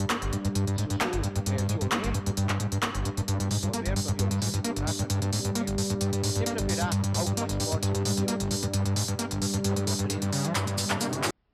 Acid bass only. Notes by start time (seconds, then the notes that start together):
0.10 A#3
0.22 G1
0.33 G2
0.45 G2
0.55 G2
0.67 G2
0.78 G#2
0.90 G2
1.01 A#3
1.13 G1
1.24 G2
1.36 G2
1.46 G2
1.58 G2
1.69 G#2
1.81 G2
1.92 A#3
2.04 G1
2.14 G2
2.26 G2
2.37 G2
2.49 G2
2.60 G#2
2.72 G2
2.83 A#3
2.95 G1
3.05 G2
3.17 G2
3.28 G2
3.40 G2
3.51 G#2
3.63 G2
3.73 A#3
3.85 G1
3.96 G2
4.08 G2
4.19 G2
4.31 G2
4.42 G#2
4.54 G2
4.64 A#3
4.76 G1
4.87 G2
4.99 G2
5.10 G2
5.22 G2
5.33 G#2
5.45 G2
5.55 A#3
5.67 G1
5.78 G2
5.90 G2
6.01 G2
6.13 G2
6.23 G#2
6.36 G2
6.46 A#3
6.58 G1
6.69 G2
6.81 G2
6.92 G2
7.04 G2
7.14 G#2
7.26 G2
7.37 A#3
7.49 G1
7.60 G2
7.72 G2
7.82 G2
7.95 G2
8.05 G#2
8.17 G2
8.28 A#3
8.40 G1
8.51 G2
8.63 G2
8.73 G2
8.85 G2
8.96 G#2
9.08 G2
9.19 A#3
9.31 G1
9.42 G2
9.54 G2
9.64 G2
9.76 G2
9.87 G2
9.99 G2
10.10 G2
10.22 G2
10.33 C#3
10.45 F3
10.55 G2
10.67 G2
10.78 G2
10.90 G2
11.01 A#3
11.13 G1
11.23 G2